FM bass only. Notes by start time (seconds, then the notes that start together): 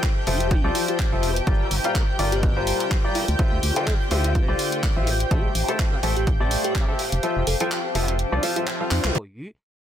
0.27 F1
0.64 C2
1.12 F1
1.47 G1
1.71 G1
2.19 G1
3.28 D2
3.52 D2
3.63 D2
4.11 D2
4.48 C2
4.96 A1
5.31 A1
5.55 A1
6.03 A1
7.12 F1
7.36 F1
7.47 F1
7.95 F1
8.32 C2
8.91 F2
9.04 C2